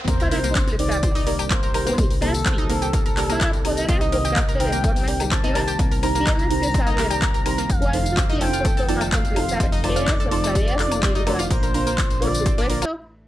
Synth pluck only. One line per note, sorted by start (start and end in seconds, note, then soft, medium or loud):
0.08 0.15 A#3 medium
0.08 0.15 A#4 medium
0.20 0.23 A#4 medium
0.20 0.23 A#5 medium
0.32 0.39 A#4 medium
0.32 0.39 A#5 medium
0.44 0.48 A#3 medium
0.44 0.48 A#4 medium
1.03 1.08 C4 medium
1.03 1.08 C5 medium
1.15 1.22 D#4 loud
1.15 1.22 D#5 medium
1.27 1.31 A#3 medium
1.27 1.31 A#4 medium
1.39 1.42 G4 medium
1.39 1.42 G5 medium
1.51 1.58 A#3 medium
1.51 1.58 A#4 medium
1.63 1.66 A#4 medium
1.63 1.66 A#5 medium
1.74 1.81 A#4 medium
1.74 1.81 A#5 medium
1.87 1.91 A#3 medium
1.87 1.91 A#4 medium
2.46 2.50 C4 medium
2.46 2.50 C5 medium
2.58 2.65 D#4 loud
2.58 2.65 D#5 medium
2.70 2.74 A#3 medium
2.70 2.74 A#4 medium
2.82 2.85 G4 medium
2.82 2.85 G5 medium
2.93 3.00 A#3 medium
2.93 3.00 A#4 medium
3.06 3.08 A#4 medium
3.06 3.08 A#5 medium
3.17 3.24 A#4 medium
3.17 3.24 A#5 medium
3.30 3.34 A#3 medium
3.30 3.34 A#4 medium
3.89 3.93 C4 medium
3.89 3.93 C5 medium
4.01 4.08 D#4 loud
4.01 4.08 D#5 medium
4.12 4.17 A#3 medium
4.12 4.17 A#4 medium
4.25 4.27 G4 medium
4.25 4.27 G5 medium
4.36 4.43 A#3 medium
4.36 4.43 A#4 medium
4.49 4.51 A#4 medium
4.49 4.51 A#5 medium
4.60 4.67 A#4 medium
4.60 4.67 A#5 medium
4.72 4.77 A#3 medium
4.72 4.77 A#4 medium
5.32 5.36 C4 medium
5.32 5.36 C5 medium
5.44 5.50 D#4 loud
5.44 5.50 D#5 medium
5.55 5.60 A#3 medium
5.55 5.60 A#4 medium
5.68 5.70 G4 medium
5.68 5.70 G5 medium
5.79 5.86 A#3 medium
5.79 5.86 A#4 medium
5.91 5.94 A#4 medium
5.91 5.94 A#5 medium
6.03 6.10 A#4 medium
6.03 6.10 A#5 medium
6.15 6.20 A#3 medium
6.15 6.20 A#4 medium
6.74 6.79 C4 medium
6.74 6.79 C5 medium
6.87 6.93 D#4 loud
6.87 6.93 D#5 medium
6.98 7.03 A#3 medium
6.98 7.03 A#4 medium
7.11 7.13 G4 medium
7.11 7.13 G5 medium
7.22 7.29 A#3 medium
7.22 7.29 A#4 medium
7.34 7.37 A#4 medium
7.34 7.37 A#5 medium
7.46 7.53 A#4 medium
7.46 7.53 A#5 medium
7.58 7.62 A#3 medium
7.58 7.62 A#4 medium
8.17 8.22 C4 medium
8.17 8.22 C5 medium
8.30 8.36 D#4 loud
8.30 8.36 D#5 medium
8.41 8.46 A3 medium
8.41 8.46 A4 medium
8.53 8.56 F4 medium
8.53 8.56 F5 medium
8.65 8.72 A3 medium
8.65 8.72 A4 medium
8.77 8.80 A4 medium
8.77 8.80 A5 medium
8.89 8.96 A4 medium
8.89 8.96 A5 medium
9.01 9.05 A3 medium
9.01 9.05 A4 medium
9.60 9.65 C4 medium
9.60 9.65 C5 medium
9.72 9.79 D#4 loud
9.72 9.79 D#5 medium
9.84 9.89 A3 medium
9.84 9.89 A4 medium
9.96 9.99 F4 medium
9.96 9.99 F5 medium
10.08 10.15 A3 medium
10.08 10.15 A4 medium
10.20 10.23 A4 medium
10.20 10.23 A5 medium
10.31 10.38 A4 medium
10.31 10.39 A5 medium
10.44 10.48 A3 medium
10.44 10.48 A4 medium
11.03 11.08 C4 medium
11.03 11.08 C5 medium
11.15 11.22 D#4 loud
11.15 11.22 D#5 medium
11.27 11.31 A3 medium
11.27 11.31 A4 medium
11.39 11.42 F4 medium
11.39 11.42 F5 medium
11.51 11.58 A#3 medium
11.51 11.58 A#4 medium
11.63 11.65 A#4 medium
11.63 11.65 A#5 medium
11.74 11.81 A#4 medium
11.74 11.81 A#5 medium
11.87 11.91 A#3 medium
11.87 11.91 A#4 medium
12.46 12.50 C4 medium
12.46 12.50 C5 medium
12.58 12.65 D4 loud
12.58 12.65 D5 medium
12.70 12.74 A#3 medium
12.70 12.74 A#4 medium
12.82 12.85 F4 medium
12.82 12.85 F5 medium